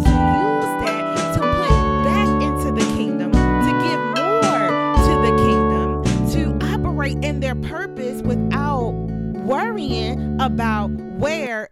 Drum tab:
HH |x-x-x-|x-x-x-|x-x-x-|x-x-x-|
SD |----o-|----o-|----o-|----o-|
BD |o-----|o-----|o-----|o-----|

HH |------|------|------|
SD |------|------|------|
BD |------|------|------|